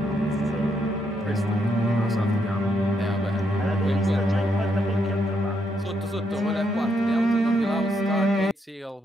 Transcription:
0.00 1.23 D2 medium
0.00 7.60 G3 soft
1.23 1.67 G#2 medium
1.65 2.07 A#2 medium
2.05 2.47 G#2 medium
2.45 6.27 G2 medium
6.29 6.75 G#3 medium
6.74 7.65 A#3 medium
7.61 8.51 G3 soft
7.61 8.51 G3 medium

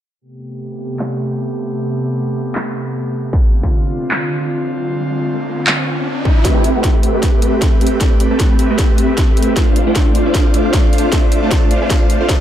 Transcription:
0.21 3.30 C3 medium
0.21 3.30 A3 medium
0.21 3.30 B3 medium
0.21 3.30 G4 medium
0.99 clap loud
2.55 clap loud
3.33 6.42 D3 medium
3.33 6.42 C4 medium
3.33 6.42 F4 medium
3.33 kick loud
3.33 riser medium
3.63 kick medium
4.11 clap loud
5.67 clap loud
6.25 kick loud
6.45 6.73 A3 medium
6.45 9.53 A3 medium
6.45 6.73 C4 medium
6.45 12.41 C4 medium
6.45 6.73 G4 medium
6.45 9.53 G4 medium
6.45 6.73 B4 medium
6.45 9.53 B4 medium
6.45 6.73 E5 loud
6.45 kick medium
6.45 snare soft
6.45 closed hi-hat medium
6.64 closed hi-hat medium
6.75 7.01 A3 medium
6.75 7.01 C4 medium
6.75 7.01 G4 medium
6.75 7.01 B4 medium
6.75 7.01 G5 medium
6.84 kick loud
6.84 snare soft
6.84 closed hi-hat medium
7.03 7.13 A3 medium
7.03 7.13 C4 medium
7.03 7.13 G4 medium
7.03 7.13 B4 medium
7.03 7.13 E5 medium
7.03 closed hi-hat medium
7.14 7.40 A3 medium
7.14 7.40 C4 medium
7.14 7.40 G4 medium
7.14 7.40 B4 medium
7.14 7.40 E5 medium
7.23 kick medium
7.23 snare soft
7.23 closed hi-hat medium
7.42 7.79 A3 medium
7.42 7.79 C4 medium
7.42 7.79 G4 medium
7.42 7.79 B4 medium
7.42 7.79 E5 medium
7.42 closed hi-hat medium
7.62 kick medium
7.62 snare soft
7.62 closed hi-hat medium
7.81 7.99 A3 medium
7.81 7.99 C4 medium
7.81 7.99 G4 medium
7.81 7.99 B4 medium
7.81 7.99 E5 loud
7.81 closed hi-hat soft
7.87 closed hi-hat medium
8.01 8.28 A3 medium
8.01 8.28 C4 medium
8.01 8.28 G4 medium
8.01 8.28 B4 medium
8.01 8.28 D5 medium
8.01 kick medium
8.01 snare medium
8.01 closed hi-hat medium
8.20 closed hi-hat medium
8.31 8.57 A3 medium
8.31 8.57 C4 medium
8.31 8.57 G4 medium
8.31 8.57 B4 medium
8.31 8.57 A5 loud
8.40 kick loud
8.40 snare medium
8.40 closed hi-hat medium
8.59 8.67 A3 loud
8.59 8.67 C4 medium
8.59 8.67 G4 medium
8.59 8.67 B4 medium
8.59 8.67 E5 loud
8.59 closed hi-hat medium
8.70 9.54 A3 medium
8.70 9.54 C4 medium
8.70 9.54 G4 medium
8.70 9.54 B4 medium
8.70 9.54 E5 medium
8.79 kick medium
8.79 snare medium
8.79 closed hi-hat medium
8.98 closed hi-hat medium
9.18 kick medium
9.18 snare medium
9.18 closed hi-hat medium
9.37 closed hi-hat soft
9.43 closed hi-hat medium
9.56 9.84 A3 medium
9.56 9.84 D4 medium
9.56 9.84 F4 medium
9.56 12.41 F4 medium
9.56 9.84 C5 medium
9.56 12.41 D5 medium
9.56 9.84 F5 loud
9.56 kick loud
9.56 snare medium
9.56 closed hi-hat medium
9.76 closed hi-hat medium
9.87 10.13 A3 medium
9.87 10.13 D4 medium
9.87 10.13 F4 medium
9.87 10.13 C5 medium
9.87 10.13 G5 medium
9.95 kick medium
9.95 snare medium
9.95 closed hi-hat medium
10.15 10.24 A3 medium
10.15 10.24 D4 medium
10.15 10.24 F4 medium
10.15 10.24 C5 medium
10.15 10.24 F5 medium
10.15 closed hi-hat medium
10.26 10.52 A3 medium
10.26 10.52 D4 medium
10.26 10.52 F4 medium
10.26 10.52 C5 medium
10.26 10.52 F5 loud
10.34 kick loud
10.34 snare medium
10.34 closed hi-hat medium
10.54 10.91 A3 medium
10.54 10.91 D4 medium
10.54 10.91 F4 medium
10.54 10.91 C5 medium
10.54 10.91 F5 medium
10.54 closed hi-hat medium
10.73 kick medium
10.73 snare medium
10.73 closed hi-hat medium
10.93 11.10 A3 medium
10.93 11.10 D4 medium
10.93 11.10 F4 medium
10.93 11.10 C5 medium
10.93 11.10 F5 loud
10.93 closed hi-hat soft
10.98 closed hi-hat medium
11.12 11.40 A3 medium
11.12 11.40 D4 medium
11.12 11.40 F4 medium
11.12 11.40 C5 medium
11.12 11.40 E5 medium
11.12 kick medium
11.12 snare medium
11.12 closed hi-hat medium
11.32 closed hi-hat medium
11.43 11.69 A3 medium
11.43 11.69 D4 medium
11.43 11.69 F4 medium
11.43 11.69 C5 medium
11.43 11.69 A5 loud
11.51 kick loud
11.51 snare medium
11.51 closed hi-hat medium
11.71 11.79 A3 loud
11.71 11.79 D4 medium
11.71 11.79 F4 medium
11.71 11.79 C5 medium
11.71 11.79 F5 loud
11.71 closed hi-hat medium
11.82 12.18 A3 medium
11.82 12.18 D4 medium
11.82 12.18 F4 medium
11.82 12.18 C5 medium
11.82 12.18 F5 medium
11.90 kick loud
11.90 snare medium
11.90 closed hi-hat medium
12.10 closed hi-hat medium
12.21 12.37 A3 medium
12.21 12.38 D4 medium
12.21 12.38 F4 medium
12.21 12.38 C5 medium
12.21 12.38 F5 loud
12.29 kick medium
12.29 snare medium
12.29 closed hi-hat medium

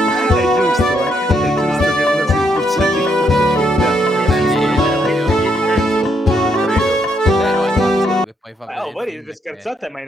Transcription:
0.00 0.33 A4 loud
0.00 0.22 A5 medium
0.07 0.30 C#4 soft
0.07 0.30 E4 soft
0.07 0.30 A4 soft
0.07 bodhran soft
0.26 0.77 B3 medium
0.26 0.32 G5 medium
0.30 0.78 D4 medium
0.30 0.79 F#4 medium
0.30 0.59 F#4 loud
0.30 0.80 B4 medium
0.30 0.59 F#5 medium
0.30 bodhran medium
0.57 0.81 B4 medium
0.57 0.63 C#6 medium
0.57 bodhran medium
0.62 0.79 B5 medium
0.79 1.29 B3 medium
0.79 1.29 D4 medium
0.79 1.30 F#4 medium
0.79 1.30 B4 medium
0.79 0.94 D5 loud
0.79 0.96 D6 medium
0.79 bodhran medium
0.94 1.09 C#5 medium
0.94 1.07 C#6 medium
1.07 1.31 B4 medium
1.07 1.13 C#6 medium
1.07 bodhran medium
1.12 1.32 B5 medium
1.29 1.79 D2 medium
1.29 1.79 A2 medium
1.29 1.78 D3 medium
1.29 1.80 A3 medium
1.29 1.79 D4 medium
1.29 1.58 F#4 medium
1.29 1.80 F#4 medium
1.29 1.59 F#5 medium
1.29 bodhran medium
1.56 1.80 A4 medium
1.56 1.61 B5 medium
1.56 bodhran soft
1.60 1.78 A5 medium
1.79 2.28 D3 medium
1.79 2.30 A3 medium
1.79 2.29 D4 medium
1.79 2.30 F#4 medium
1.79 2.31 D5 loud
1.79 2.29 D6 medium
1.79 bodhran medium
2.07 bodhran medium
2.28 2.76 E3 medium
2.28 2.77 G3 medium
2.28 2.79 B3 medium
2.28 2.58 G4 loud
2.28 2.80 G4 medium
2.28 2.58 G5 medium
2.28 bodhran medium
2.56 2.78 B4 medium
2.56 2.80 B5 medium
2.56 2.61 C#6 medium
2.56 bodhran soft
2.77 3.28 E3 medium
2.77 3.29 G3 medium
2.77 3.29 B3 medium
2.77 3.30 G4 medium
2.77 2.93 D5 loud
2.77 2.94 D6 medium
2.77 bodhran medium
2.93 3.05 C#5 medium
2.93 3.06 C#6 medium
3.05 3.27 B4 medium
3.05 3.12 C#6 medium
3.05 bodhran medium
3.11 3.29 B5 medium
3.28 3.79 D2 medium
3.28 3.79 D3 medium
3.28 3.77 F#3 medium
3.28 3.78 B3 medium
3.28 3.79 D4 medium
3.28 3.80 F#4 medium
3.28 3.54 B4 medium
3.28 3.57 B5 medium
3.28 bodhran medium
3.56 3.76 A4 medium
3.56 3.63 B5 medium
3.56 bodhran soft
3.62 3.78 A5 medium
3.78 4.28 F#3 medium
3.78 4.28 B3 medium
3.78 4.27 D4 medium
3.78 4.29 F#4 medium
3.78 4.29 A4 medium
3.78 4.31 A5 medium
3.78 bodhran medium
4.07 bodhran medium
4.28 4.78 D2 medium
4.28 4.78 A2 medium
4.28 4.75 D3 medium
4.28 4.76 D4 medium
4.28 4.78 E4 medium
4.28 4.54 F#4 medium
4.28 4.78 F#4 medium
4.28 4.34 G#5 medium
4.28 bodhran medium
4.33 4.57 F#5 medium
4.56 4.79 A4 medium
4.56 4.79 A5 medium
4.56 bodhran medium
4.77 5.05 D3 medium
4.77 5.05 D4 medium
4.77 5.04 E4 medium
4.77 5.03 F#4 medium
4.77 5.06 C#5 medium
4.77 5.05 C#6 medium
4.77 bodhran medium
5.04 5.27 D3 soft
5.04 5.27 D4 soft
5.04 5.27 E4 soft
5.04 5.27 F#4 soft
5.04 5.28 B4 medium
5.04 bodhran medium
5.27 5.77 A2 medium
5.27 5.75 A3 medium
5.27 5.76 C#4 medium
5.27 5.77 E4 medium
5.27 6.01 A4 medium
5.27 5.77 A4 medium
5.27 5.47 A5 medium
5.27 bodhran medium
5.46 5.64 A5 medium
5.46 5.50 B5 medium
5.55 bodhran soft
5.63 5.67 G#5 medium
5.63 6.01 A5 medium
5.76 6.04 A3 soft
5.76 6.05 C#4 medium
5.76 6.04 E4 medium
5.76 6.02 A4 medium
5.76 bodhran medium
6.03 6.26 C#4 soft
6.03 6.26 E4 soft
6.03 6.27 A4 soft
6.03 bodhran soft
6.26 6.77 A2 medium
6.26 6.75 A3 medium
6.26 6.76 C#4 medium
6.26 6.77 E4 medium
6.26 6.56 F#4 medium
6.26 6.78 A4 medium
6.26 6.32 G#5 medium
6.26 bodhran medium
6.31 6.57 F#5 medium
6.54 6.66 G4 medium
6.54 6.66 G5 medium
6.54 bodhran medium
6.66 6.78 A4 medium
6.66 6.80 A5 medium
6.76 7.25 A3 medium
6.76 7.26 C#4 medium
6.76 7.26 E4 medium
6.76 7.28 A4 medium
6.76 7.05 C#5 loud
6.76 7.05 C#6 medium
6.76 bodhran medium
7.04 7.17 C#5 medium
7.04 7.16 C#6 medium
7.04 bodhran medium
7.16 7.29 A4 medium
7.16 7.30 A5 medium
7.25 7.74 E3 medium
7.25 7.75 G3 medium
7.25 7.76 B3 medium
7.25 7.77 G4 medium
7.25 7.42 G4 loud
7.25 7.68 G5 medium
7.25 bodhran medium
7.42 7.67 B4 medium
7.54 bodhran medium
7.66 7.78 A4 medium
7.66 7.77 A5 medium
7.75 8.24 E3 medium
7.75 8.24 G3 medium
7.75 8.24 B3 medium
7.75 8.24 G4 medium
7.75 8.06 G5 medium
7.75 bodhran medium
7.79 8.03 G4 medium
8.04 8.24 F#4 medium
8.04 8.24 F#5 medium
8.04 bodhran soft

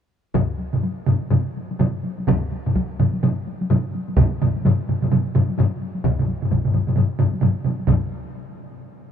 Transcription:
0.34 taiko medium
0.34 taiko low-mid medium
0.34 taiko mid medium
0.34 taiko high medium
0.58 taiko high soft
0.73 taiko low-mid medium
0.73 taiko mid medium
0.73 taiko high soft
0.83 taiko high medium
1.06 taiko low-mid medium
1.06 taiko mid medium
1.06 taiko high soft
1.22 taiko high soft
1.31 taiko low-mid medium
1.31 taiko mid medium
1.31 taiko high medium
1.57 taiko high soft
1.71 taiko high soft
1.79 taiko low-mid medium
1.79 taiko mid medium
1.79 taiko high medium
2.04 taiko high soft
2.18 taiko high soft
2.27 taiko loud
2.27 taiko low-mid medium
2.27 taiko mid medium
2.27 taiko high medium
2.52 taiko high soft
2.67 taiko low-mid medium
2.67 taiko mid medium
2.67 taiko high soft
2.75 taiko medium
2.75 taiko high medium
3.00 taiko low-mid medium
3.00 taiko mid medium
3.00 taiko high soft
3.14 taiko high medium
3.23 taiko low-mid medium
3.23 taiko mid medium
3.23 taiko high medium
3.47 taiko high soft
3.62 taiko high medium
3.70 taiko low-mid medium
3.70 taiko mid medium
3.70 taiko high medium
3.95 taiko high medium
4.08 taiko high soft
4.17 taiko medium
4.17 taiko low-mid medium
4.17 taiko mid medium
4.17 taiko high medium
4.42 taiko low-mid medium
4.42 taiko mid medium
4.42 taiko high medium
4.56 taiko high soft
4.65 taiko low-mid medium
4.65 taiko mid medium
4.65 taiko high medium
4.89 taiko low-mid medium
4.89 taiko mid medium
4.89 taiko high medium
5.02 taiko low-mid medium
5.02 taiko mid medium
5.02 taiko high soft
5.12 taiko low-mid medium
5.12 taiko mid medium
5.12 taiko high medium
5.35 taiko low-mid medium
5.35 taiko mid medium
5.35 taiko high soft
5.49 taiko high soft
5.58 taiko low-mid medium
5.58 taiko mid medium
5.58 taiko high medium
5.81 taiko high soft
5.95 taiko high soft
6.04 taiko medium
6.04 taiko low-mid medium
6.04 taiko mid medium
6.04 taiko high medium
6.19 taiko low-mid medium
6.19 taiko mid medium
6.28 taiko high soft
6.42 taiko low-mid medium
6.42 taiko mid medium
6.51 taiko medium
6.51 taiko low-mid medium
6.51 taiko mid medium
6.51 taiko high medium
6.65 taiko low-mid medium
6.65 taiko mid medium
6.74 taiko low-mid medium
6.74 taiko mid medium
6.74 taiko high soft
6.87 taiko low-mid medium
6.87 taiko mid medium
6.87 taiko high soft
6.96 taiko low-mid medium
6.96 taiko mid medium
6.96 taiko high medium
7.19 taiko low-mid medium
7.19 taiko mid medium
7.19 taiko high soft
7.34 taiko high soft
7.41 taiko low-mid medium
7.41 taiko mid medium
7.41 taiko high medium
7.64 taiko low-mid medium
7.64 taiko mid medium
7.64 taiko high soft
7.80 taiko high soft
7.87 taiko medium
7.87 taiko low-mid medium
7.87 taiko mid medium
7.87 taiko high medium

